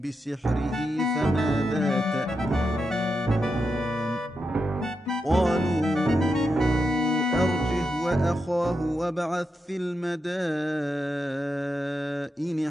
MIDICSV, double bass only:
0, 0, Header, 1, 2, 480
1, 0, Start_track
1, 0, Key_signature, 2, "minor"
1, 0, Tempo, 511945
1, 432, Time_signature, 4, 2, 24, 8
1, 10100, End_track
2, 0, Start_track
2, 0, Title_t, "Double bass"
2, 0, Program_c, 0, 43
2, 415, Note_on_c, 0, 35, 64
2, 627, Note_off_c, 0, 35, 0
2, 1143, Note_on_c, 0, 30, 65
2, 1353, Note_off_c, 0, 30, 0
2, 1388, Note_on_c, 0, 33, 44
2, 1595, Note_off_c, 0, 33, 0
2, 2106, Note_on_c, 0, 36, 47
2, 2347, Note_off_c, 0, 36, 0
2, 2352, Note_on_c, 0, 38, 67
2, 2556, Note_off_c, 0, 38, 0
2, 3067, Note_on_c, 0, 33, 75
2, 3270, Note_off_c, 0, 33, 0
2, 3304, Note_on_c, 0, 35, 48
2, 3507, Note_off_c, 0, 35, 0
2, 4017, Note_on_c, 0, 29, 42
2, 4254, Note_off_c, 0, 29, 0
2, 4260, Note_on_c, 0, 31, 70
2, 4460, Note_off_c, 0, 31, 0
2, 4973, Note_on_c, 0, 38, 76
2, 5172, Note_off_c, 0, 38, 0
2, 5209, Note_on_c, 0, 30, 49
2, 5410, Note_off_c, 0, 30, 0
2, 5685, Note_on_c, 0, 30, 73
2, 5888, Note_off_c, 0, 30, 0
2, 5929, Note_on_c, 0, 33, 49
2, 6155, Note_off_c, 0, 33, 0
2, 6160, Note_on_c, 0, 35, 75
2, 6365, Note_off_c, 0, 35, 0
2, 6887, Note_on_c, 0, 30, 71
2, 7089, Note_off_c, 0, 30, 0
2, 7123, Note_on_c, 0, 35, 45
2, 7329, Note_off_c, 0, 35, 0
2, 7608, Note_on_c, 0, 30, 69
2, 7815, Note_off_c, 0, 30, 0
2, 8100, Note_on_c, 0, 35, 39
2, 8303, Note_off_c, 0, 35, 0
2, 10100, End_track
0, 0, End_of_file